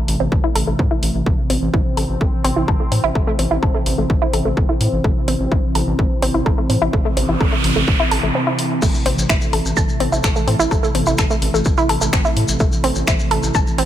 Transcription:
Already playing: analog synth pad C3 E3 A3
0.08 analog synth bass A1, open hi-hat
0.20 analog synth bass A1, synth arpeggio sound C4
0.32 analog synth bass A1, kick
0.44 synth arpeggio sound E4
0.55 analog synth bass A1, synth arpeggio sound A4, open hi-hat
0.67 analog synth bass A1, synth arpeggio sound A3
0.79 analog synth bass A2, synth arpeggio sound C4, kick
0.91 synth arpeggio sound E4
1.03 analog synth bass A1, open hi-hat
1.15 analog synth bass A1
1.26 analog synth bass A1, synth arpeggio sound A3, analog synth pad C4, kick
1.50 analog synth bass A1, synth arpeggio sound C4, open hi-hat
1.62 analog synth bass A1
1.74 analog synth bass A1, synth arpeggio sound E4, kick
1.97 analog synth bass A1, synth arpeggio sound A4, open hi-hat
2.09 analog synth bass A1
2.21 analog synth bass A1, synth arpeggio sound A3, kick
2.44 analog synth bass A1, synth arpeggio sound C4, open hi-hat
2.56 analog synth bass A1, synth arpeggio sound E4
2.68 analog synth bass A1, synth arpeggio sound A4, kick
2.80 synth arpeggio sound A3
2.92 analog synth bass A2, synth arpeggio sound C4, open hi-hat
3.04 analog synth bass A1, synth arpeggio sound E4
3.15 analog synth bass A1, synth arpeggio sound A4, kick
3.27 synth arpeggio sound A3
3.39 analog synth bass A1, synth arpeggio sound C4, open hi-hat
3.51 analog synth bass A1, synth arpeggio sound E4
3.63 analog synth bass A1, synth arpeggio sound A4, kick
3.75 synth arpeggio sound A3
3.86 analog synth bass A1, open hi-hat
3.98 analog synth bass A1, synth arpeggio sound A3
4.10 analog synth bass A1, kick
4.22 synth arpeggio sound E4
4.33 analog synth bass A1, synth arpeggio sound A4, open hi-hat
4.45 analog synth bass A1, synth arpeggio sound A3
4.57 analog synth bass A1, synth arpeggio sound C4, kick
4.69 synth arpeggio sound E4
4.81 analog synth bass A2, open hi-hat
4.93 analog synth bass A1
5.04 analog synth bass A1, synth arpeggio sound A3, kick
5.28 analog synth bass A1, synth arpeggio sound C4, open hi-hat
5.40 analog synth bass A1
5.52 analog synth bass A1, synth arpeggio sound E4, kick
5.75 analog synth bass A1, synth arpeggio sound A4, open hi-hat
5.87 analog synth bass A1
5.99 analog synth bass A1, synth arpeggio sound A3, kick
6.22 analog synth bass A1, synth arpeggio sound C4, open hi-hat
6.34 analog synth bass A1, synth arpeggio sound E4
6.46 analog synth bass A1, synth arpeggio sound A4, kick
6.58 synth arpeggio sound A3
6.70 analog synth bass A2, synth arpeggio sound C4, open hi-hat
6.82 analog synth bass A1, synth arpeggio sound E4
6.93 analog synth bass A1, synth arpeggio sound A4, kick, noise sweep
7.05 synth arpeggio sound A3
7.17 analog synth bass A1, synth arpeggio sound C4, open hi-hat
7.29 analog synth bass A1, synth arpeggio sound E4
7.41 analog synth bass A1, synth arpeggio sound A4, kick
7.52 synth arpeggio sound A3
7.64 analog synth bass A1, open hi-hat
7.76 analog synth bass A1, synth arpeggio sound A3
7.88 analog synth bass A1, kick
8.00 synth arpeggio sound E4
8.11 analog synth bass A1, synth arpeggio sound A4, open hi-hat
8.23 analog synth bass A1, synth arpeggio sound A3
8.35 synth arpeggio sound C4
8.47 synth arpeggio sound E4
8.59 open hi-hat
8.82 analog synth bass A1, synth arpeggio sound A3, analog synth pad A3, kick, crash, shekere
8.95 shekere
9.06 analog synth bass A1, synth arpeggio sound C4, open hi-hat
9.18 analog synth bass A1, shekere
9.29 analog synth bass A1, synth arpeggio sound E4, finger snap, kick, shekere
9.41 shekere
9.53 analog synth bass A1, synth arpeggio sound A4, open hi-hat
9.65 analog synth bass A1, shekere
9.77 analog synth bass A1, synth arpeggio sound A5, kick, shekere
9.89 shekere
10.00 analog synth bass A1, synth arpeggio sound C4, open hi-hat
10.12 analog synth bass A1, synth arpeggio sound E4, shekere
10.24 analog synth bass A1, synth arpeggio sound A4, finger snap, kick, shekere
10.36 synth arpeggio sound A3, shekere
10.48 analog synth bass A2, synth arpeggio sound C4, open hi-hat
10.60 analog synth bass A1, synth arpeggio sound E4, shekere
10.71 analog synth bass A1, synth arpeggio sound A4, kick, shekere
10.83 synth arpeggio sound A3, shekere
10.95 analog synth bass A1, synth arpeggio sound C4, open hi-hat
11.06 analog synth bass A1, synth arpeggio sound E4, shekere
11.18 analog synth bass A1, synth arpeggio sound A4, finger snap, kick, shekere
11.30 synth arpeggio sound A3, shekere
11.42 analog synth bass A1, open hi-hat
11.54 analog synth bass A1, synth arpeggio sound A3, shekere
11.65 analog synth bass A1, kick, shekere
11.77 synth arpeggio sound E4, shekere
11.89 analog synth bass A1, synth arpeggio sound A4, open hi-hat
12.01 analog synth bass A1, synth arpeggio sound A3, shekere
12.13 analog synth bass A1, synth arpeggio sound C4, finger snap, kick, shekere
12.25 synth arpeggio sound E4, shekere
12.36 analog synth bass A2, open hi-hat
12.48 analog synth bass A1, shekere
12.59 analog synth bass A1, synth arpeggio sound A3, kick, shekere
12.72 shekere
12.84 analog synth bass A1, synth arpeggio sound C4, open hi-hat
12.95 analog synth bass A1, shekere
13.07 analog synth bass A1, synth arpeggio sound E4, finger snap, kick, shekere
13.19 shekere
13.31 analog synth bass A1, synth arpeggio sound A4, open hi-hat
13.43 analog synth bass A1, shekere
13.55 analog synth bass A1, synth arpeggio sound A5, kick, shekere
13.67 shekere
13.78 analog synth bass A1, synth arpeggio sound C4, open hi-hat

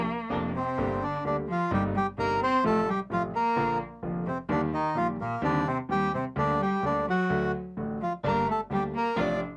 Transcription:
Already playing: cello A#3
0.30 grand piano F1 F2 C3 F3 A#3 D4, string section A#3 C4 D4
0.55 cello C3, bandoneon C4
0.78 grand piano G1 G2 D3 G3 A#3 G4
1.01 cello D3, bandoneon D4
1.25 grand piano D2 D3 G3 A#3 G4, cello D3, bandoneon D4
1.48 cello F3, bandoneon F4
1.71 grand piano G1 G2 C3 G3 A#3 D#4, cello G3, bandoneon G4
1.95 cello G3, bandoneon G4
2.18 grand piano G1 G2 C3 G3 A#3 D#4, cello A#3, bandoneon A#4
2.42 cello C4, bandoneon C5
2.64 grand piano A1 A2 C3 F3 A3 F4, cello A3, bandoneon A4
2.88 cello G3, bandoneon G4
3.10 grand piano A1 A2 C3 F3 A3 F4, cello F3, bandoneon F4
3.35 cello A#3, bandoneon A#4
3.56 grand piano A#1 A#2 D3 F3 A#3 F4
4.03 grand piano F1 F2 D3 F3 A#3 F4
4.26 cello C3, bandoneon C4
4.49 grand piano D#2 D#3 G3 A#3 G4, cello D3, bandoneon D4
4.73 cello D#3, bandoneon D#4
4.95 grand piano A#1 A#2 D#3 G3 A#3 G4, cello F3, bandoneon F4
5.20 cello A#2, bandoneon A#3
5.42 grand piano D#2 D#3 G3 C4 G4, cello D3, bandoneon D4
5.67 cello C3, bandoneon C4
5.89 grand piano D#2 D#3 G3 C4 G4, cello G3, bandoneon G4
6.14 cello C3, bandoneon C4
6.36 grand piano D2 D3 G3 A#3 G4, cello D3, bandoneon D4
6.60 cello G3, bandoneon G4
6.82 grand piano D2 D3 G3 A#3 G4, cello D3, bandoneon D4
7.07 cello F#3, bandoneon F#4
7.30 grand piano D2 D3 F#3 A3 F#4
7.77 grand piano A1 A2 D3 F#3 A3 F#4
8.01 cello F3, bandoneon F4
8.24 grand piano G1 G2 D3 G3 A#3 G4, string section G3 A#3 D4, cello A#3
8.28 bandoneon A#4
8.47 cello A3, bandoneon A4
8.70 grand piano D2 D3 G3 A#3 G4, string section G3 A#3 D4, cello G3
8.74 bandoneon G4
8.94 cello A#3, bandoneon A#4
9.16 grand piano A1 A2 C3 F3 A3 F4, string section A3 C4 F4, cello D4, bandoneon D5

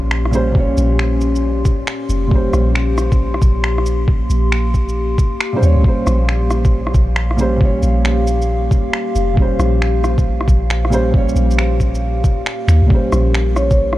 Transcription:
Already playing: 808-style bass A#1, felt piano A#2 G3 C#4 C5, ambient pad A#3 C#4 G4 C6
0.11 finger snap
0.25 cross-stick
0.31 felt piano A#2 G3 C#4 C5, shaker
0.51 felt piano A#2 G3, kick
0.56 felt piano C#4 C#5
0.77 808-style bass A#1, shaker
0.99 finger snap
1.21 shaker
1.36 shaker
1.65 kick, shaker
1.87 finger snap
2.09 808-style bass F1, shaker
2.27 felt piano A#2 G3
2.31 felt piano C#4 C5, kick
2.53 808-style bass A#1, cross-stick, shaker
2.75 finger snap
2.98 cross-stick, shaker
3.12 kick, shaker
3.34 cross-stick
3.42 808-style bass A#1, kick, shaker
3.64 finger snap
3.78 cross-stick
3.86 shaker
4.08 kick
4.30 808-style bass A#1, shaker
4.52 finger snap
4.74 kick, shaker
4.89 shaker
5.18 kick, shaker
5.41 finger snap
5.53 felt piano A#2 G3 C#4 C5
5.60 808-style bass D#2, felt piano A#2 G3 C#4, shaker
5.64 felt piano C#5
5.76 808-style bass C#2, felt piano A#2
5.83 felt piano G3 C#4, ambient pad F5, kick
5.88 felt piano C5
6.07 808-style bass A#1, cross-stick, shaker
6.29 finger snap
6.51 cross-stick, shaker
6.65 kick, shaker
6.87 cross-stick
6.94 808-style bass A#1, kick, shaker
7.16 finger snap
7.31 cross-stick
7.37 felt piano A#2 G3 C#4, shaker
7.41 felt piano C5
7.57 felt piano A#2 G3, kick
7.62 felt piano C#4 C#5
7.83 808-style bass A#1, shaker
8.05 finger snap
8.27 shaker
8.42 shaker
8.71 kick, shaker
8.93 finger snap
9.15 808-style bass F1, shaker
9.34 felt piano A#2 G3, kick
9.39 felt piano C#4 C5
9.59 808-style bass A#1, cross-stick, shaker
9.82 finger snap
10.04 cross-stick, shaker
10.18 kick, shaker
10.41 cross-stick
10.48 808-style bass A#1, kick, shaker
10.70 finger snap
10.85 cross-stick
10.90 felt piano A#2 G3 C#4 C5, shaker
11.10 felt piano A#2 G3
11.14 felt piano C#4 C#5, kick
11.29 shaker
11.35 808-style bass A#1, shaker
11.51 shaker
11.58 finger snap
11.80 kick, shaker
11.95 shaker
12.24 kick, shaker
12.46 finger snap
12.68 808-style bass D#2, finger snap, shaker
12.82 808-style bass C#2
12.86 felt piano A#2 G3, kick
12.91 ambient pad C#4 A#4, felt piano C#4 C5
13.12 808-style bass A#1, cross-stick, shaker
13.34 finger snap
13.56 marimba C#5, cross-stick, shaker
13.70 marimba C#5, kick, shaker
13.93 cross-stick

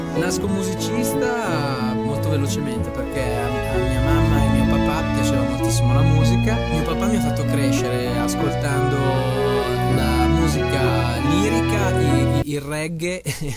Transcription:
Already playing: cello section E2, viola section E3 B3, violin section C#4 G#4
0.14 viola section F#3 C#4, violin section D4 F#4 B4
0.46 cello section A2, viola section A3, violin section E4 A4
0.79 viola section E3 C#4, violin section C#4 C#5
1.12 cello section C#3, viola section A3, violin section E4 A4
1.46 cello section B2, viola section E3 C#4, violin section C#4 C#5
1.79 cello section A2, viola section A3, violin section E4 A4
2.12 cello section G#2, viola section E3 C#4, violin section C#4 C#5
2.45 cello section F#2, viola section A3, violin section E4 A4
2.78 cello section E2, viola section E3 C#4, violin section C#4 C#5
3.09 double bass section A1, cello section A2, viola section A4, violin section C#5 E5 A5
3.42 viola section G#4
3.73 viola section F#4
4.05 viola section E4
4.35 viola section C#4, violin section C#5 E5
4.67 viola section E4
4.97 viola section D4
5.28 viola section C#4
5.59 double bass section A#1, cello section A#2, viola section E4, violin section C#5 G#5
5.90 viola section C#4
6.21 viola section A#3, violin section C#5
6.52 violin section D5
6.84 violin section C#5 F#5
7.15 violin section F#5
7.46 viola section C#4, violin section E5
7.77 viola section F#4
8.08 double bass section B1, cello section B2, viola section D4, violin section B4 D5 F#5
8.40 viola section E4
8.70 viola section F#4, violin section D5 F#5
9.17 viola section G#4
9.31 viola section G#4, violin section B4 F#5
9.63 viola section F#4
9.93 double bass section D2, cello section D2, viola section E4, violin section F#5
10.42 viola section D4
10.55 double bass section E1, cello section E2, viola section F#4, violin section C#5 E5 G#5
10.88 viola section E4
11.18 viola section D4, violin section B4 D5 G#5
11.48 viola section E4
11.79 viola section F#4, violin section B4 C#5 F#5
12.10 viola section E4

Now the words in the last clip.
Nasco musicista molto velocemente perché a, a mia mamma e mio papà piaceva moltissimo la musica. Mio papà mi ha fatto crescere ascoltando la musica lirica, i- i- il reggae